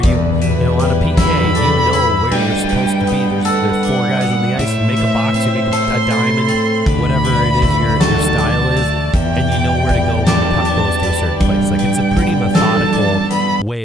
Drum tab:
CC |------|x-----|------|------|
HH |xxxxxx|-xxxxx|xxxxxx|xxxxxx|
SD |---o--|------|------|---o--|
BD |o--o--|------|------|o-o---|

CC |------|------|
HH |xxxxxx|xxxxxx|
SD |---o--|---o--|
BD |o-o---|o-o---|